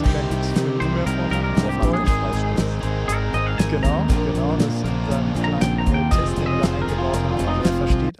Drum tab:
CC |x-------|--------|--------|--------|
HH |-xxxxxxx|xxxxxxxx|xxxxxxxx|xxxxxxxx|
SD |--o---o-|--o---o-|--o---o-|--o---o-|
BD |o------o|o------o|o------o|o------o|